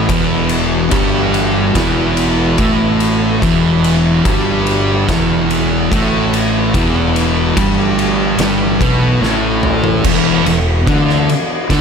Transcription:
Already playing: E3 B3 F#4
0.09 E1 E2 E3, kick, ride
0.49 ride
0.91 G1 G2 G3, kick, ride
1.34 ride
1.75 E1 E2 E3, kick, snare, ride
2.17 ride
2.58 A1 A2 A3, kick, ride
3.00 ride
3.41 E1 E2 E3 A3, kick, ride
3.84 ride
4.25 G1 G2 G3, kick, ride
4.67 ride
5.08 E1 E2 E3, kick, snare, ride
5.51 ride
5.91 A1 A2 A3, kick, ride
6.34 ride
6.74 E1 E2 E3, kick, ride
7.16 ride
7.57 G1 G2 G3, kick, ride
7.99 ride
8.39 G1 G2 G3, snare, ride
8.80 B1 B2 B3, kick, ride
9.21 A1 A2 A3, snare
9.63 mid tom
9.84 floor tom
10.04 E1 E2 E3 B3 F#4, kick, crash
10.45 E1 E2, ride
10.87 D2 D3 D4, kick, ride
11.09 snare
11.29 ride
11.70 D2 D3 D4, kick, snare, ride

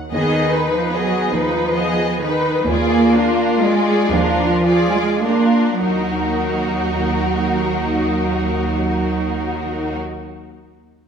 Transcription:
0.11 D#2 D#3 B3 G#4 D#5
0.51 D#4 B4
0.73 F3
0.92 F#3 B3 G#4 D#5
1.32 D#2 F3 D#4 B4
1.74 B3 G#4 D#5
2.21 D#3 D#4 B4
2.67 D#2 A#3 F4 G#4 D5
3.14 D4 F4 A#4
3.61 G#3 F4 G#4 D5
4.10 D#2 F3 D4 F4 A#4
4.63 F4 D5
4.69 G#4
4.93 G#3
5.22 A#3 D4 A#4
5.27 F4
5.81 D#2 F#3 D#4 A#4
5.86 F#4

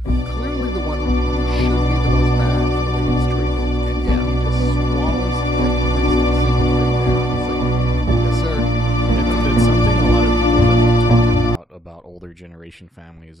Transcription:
0.08 B1 B2 D4 F#4 D5 D6, taiko
0.58 B3
1.08 B3, taiko
1.58 B2
2.08 B2, taiko
2.58 B2
3.08 B2, taiko
3.59 B2
4.07 B1 B2 D4 F#4 D5 D6, taiko
4.59 B3
5.08 B3, taiko
5.59 B2
5.83 taiko low-mid
6.08 B2, taiko
6.58 B2, taiko low-mid
7.08 B2, taiko
7.33 taiko low-mid
7.59 B2
8.08 A#1 A#2 D4 F4 D5 D6, taiko
8.59 A#3
9.09 A#3, taiko
9.58 A#2
9.84 taiko low-mid
10.09 A#2, taiko
10.59 A#2, taiko low-mid
11.08 A#2, taiko
11.34 taiko low-mid

